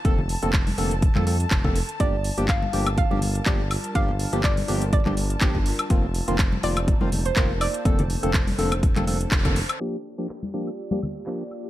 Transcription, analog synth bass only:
X:1
M:4/4
L:1/16
Q:"Swing 16ths" 1/4=123
K:Gm
V:1 name="Analog synth bass" clef=bass
F,,,2 z F,,,2 z F,,,2 z F,,2 z F,,,2 z2 | G,,,2 z G,,,2 z G,,,2 z G,,,2 z G,,,2 z2 | G,,,2 z G,,,2 z G,,,2 z G,,,2 z G,,,2 z2 | F,,,2 z F,,,2 z F,,,2 z F,,,2 z F,,,2 z2 |
F,,,2 z F,,,2 z F,,,2 z F,,,2 z F,,,2 z2 | z16 |]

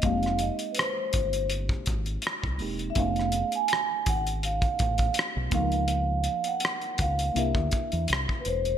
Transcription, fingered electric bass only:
X:1
M:4/4
L:1/16
Q:"Swing 16ths" 1/4=82
K:Db
V:1 name="Fingered electric bass" clef=bass
F,,,3 z3 =G,,,4 A,,,2 z C,, =E,,,2 | F,,,3 z3 ^G,,,4 =A,,,2 z =B,,, D,,2- | D,,3 z3 D,,2 C,, =D,, z =E,, C,, z =E,,,2 |]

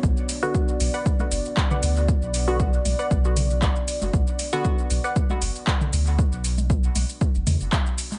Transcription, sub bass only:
X:1
M:4/4
L:1/16
Q:"Swing 16ths" 1/4=117
K:Bm
V:1 name="Sub bass" clef=bass
B,,, z4 z B,,, z3 F,,, z3 D,,2 | z B,,,4 z B,,, z B,,,4 z3 F,,, | B,,, z4 z B,,, z3 F,,, z3 D,,2 | z B,,,4 z B,,, z2 F,,, E,, F,,, z4 |]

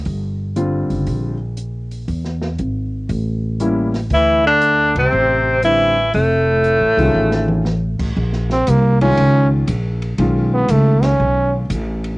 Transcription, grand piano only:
X:1
M:4/4
L:1/8
Q:"Swing" 1/4=118
K:F
V:1 name="Grand piano"
z2 [D,G,CF]3 z3 | z6 [G,B,^CE] z | z6 [D,G,CE] z | z3 [_E,^CF^G]3 z2 |
[K:Bbm] z3 [E,A,DF]3 z2 | [^D,A,^CF]4- [D,A,CF] z3 |]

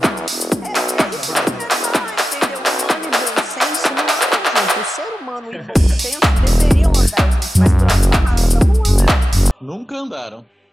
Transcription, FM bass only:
X:1
M:4/4
L:1/16
Q:"Swing 16ths" 1/4=126
K:E
V:1 name="FM bass" clef=bass
E,,2 E,,,3 B,,,3 z2 E,,,2 z2 E,,,2 | z4 z B,,,3 z6 z E,,- | E,,2 E,,,3 B,,,3 z8 | F,,, z4 E,,,3 F,,,3 z4 F,,- |
F,,2 F,,,3 E,,,3 z2 F,,,2 z2 F,,,2 |]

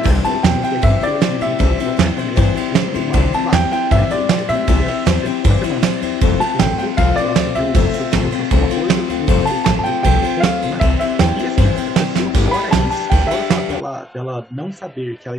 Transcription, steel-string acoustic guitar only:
X:1
M:4/4
L:1/8
Q:1/4=156
K:C
V:1 name="Steel-string acoustic guitar"
[C,E,G,CEc] [G,CEc] [G,CEc] [G,CEc] [C,E,G,CEc] [G,CEc] [G,CEc] [G,CEc] | [C,E,G,CEc] [G,CEc] [G,CEc] [G,CEc] [C,E,G,CEc] [G,CEc] [G,CEc] [G,CEc] | [C,E,G,CEc] [G,CEc] [G,CEc] [G,CEc] [C,E,G,CEc] [G,CEc] [G,CEc] [G,CEc] | [C,E,G,CEc] [G,CEc] [G,CEc] [G,CEc] [C,E,G,CEc] [G,CEc] [G,CEc] [G,CEc] |
[F,A,CFc] [CFc] [A,CFc] [CFc] [F,A,CFc] [CFc] [A,CFc] [CFc] | [F,A,CFc] [CFc] [A,CFc] [CFc] [F,A,CFc] [CFc] [A,CFc] [CFc] | [F,A,CFc] [CFc] [A,CFc] [CFc] [F,A,CFc] [CFc] [A,CFc] [CFc] | [C,E,G,CEc] [G,CEc] [G,CEc] [G,CEc] [C,E,G,CEc] [G,CEc] [G,CEc] [G,CEc] |
[G,DGB] [DGB] [DGB] [DGB] [G,DGB] [DGB] [G,DGB] [DGB] |]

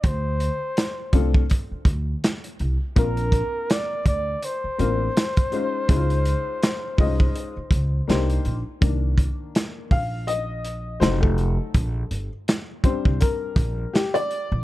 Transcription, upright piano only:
X:1
M:4/4
L:1/16
Q:"Swing 16ths" 1/4=82
K:Cdor
V:1 name="Upright piano"
z6 [A,CDFA]2 z8 | [B,CDFB]6 z4 [B,CDFB]2 z2 [_A,_DEFc]2 | [_A,_DE=EFc]6 [A,D_EFe]2 z4 [B,=DEGc]2 z2 | z6 f2 e4 c A3- |
A3 z3 c2 B4 G d3 |]
V:2 name="Upright piano"
z16 | z16 | z16 | [E,B,D]6 z6 [_G,A,E]4 |
z6 [G,CD]6 z4 |]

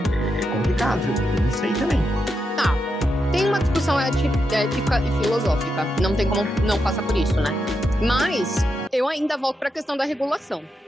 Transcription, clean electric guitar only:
X:1
M:4/4
L:1/8
Q:"Swing 16ths" 1/4=81
K:Abdor
V:1 name="Clean electric guitar"
A, [CGB]3 C2 G B | D, [A,CF]3 A,2 C F | A,, [G,B,D]3 G,2 B, D |]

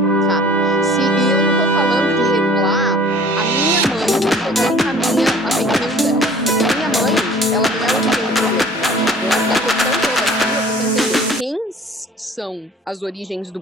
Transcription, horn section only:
X:1
M:4/4
L:1/16
Q:"Swing 16ths" 1/4=126
K:Am
V:1 name="Horn section"
[E,DGB]16- | [E,DGB]16 | z6 [CAB] z8 z | z6 [CAB] z8 z |
z6 [CAB] z6 z [CAB] z | [CAB] z3 [CAB] z8 z3 |]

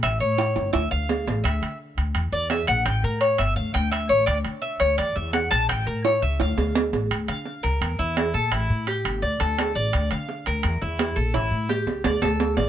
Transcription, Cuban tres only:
X:1
M:4/4
L:1/8
Q:1/4=170
K:Dm
V:1 name="Cuban tres"
e ^c3 e f3 | e2 z3 d e ^f | g B ^c e f g e c | d z e ^c d e ^f a |
g B ^c e f3 z | z f2 B2 E2 A | E2 G2 d A2 d- | d f2 B2 E2 A |
E2 G2 d A2 d |]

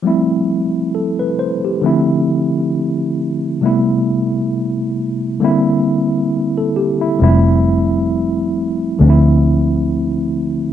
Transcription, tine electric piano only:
X:1
M:4/4
L:1/16
Q:"Swing 16ths" 1/4=67
K:Flyd
V:1 name="Tine electric piano"
z4 A B c G2 z6 z | z12 z A G E- | E z12 z3 |]
V:2 name="Tine electric piano"
[F,G,A,CE]8 [D,F,A,CE]8 | [C,G,A,B,E]8 [D,G,_B,CE]8 | [F,G,^G,A,CE]8 [D,F,A,CDE]8 |]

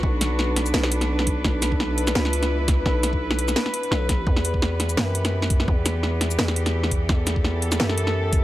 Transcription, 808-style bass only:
X:1
M:4/4
L:1/8
Q:"Swing 16ths" 1/4=170
K:Bm
V:1 name="808-style bass" clef=bass
B,,,4 B,,,4 | B,,,4 C,,4 | B,,,4 z2 B,,,2 | E,,4 F,,4 |
E,,4 E,,4 | E,,4 F,,4 |]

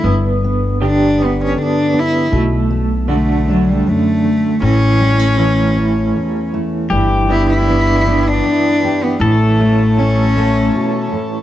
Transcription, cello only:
X:1
M:3/4
L:1/16
Q:1/4=79
K:Glyd
V:1 name="Cello"
z4 D2 B, C D2 E2 | z4 A,2 F, G, A,4 | C8- C2 z2 | z2 E E4 D4 B, |
A,4 C6 z2 |]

